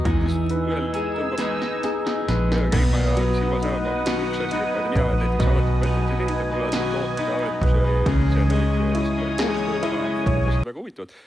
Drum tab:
CC |------------|x-----------|------------|------------|
RD |------------|x-x-x-x-x-x-|x-x-x-x-x-x-|x-x-x-x-x-x-|
HH |x-x-x-x-x-x-|------------|------------|------------|
SD |------oooooo|------o-----|------o-----|------o-----|
BD |o-----------|o---------o-|o---------o-|o---------o-|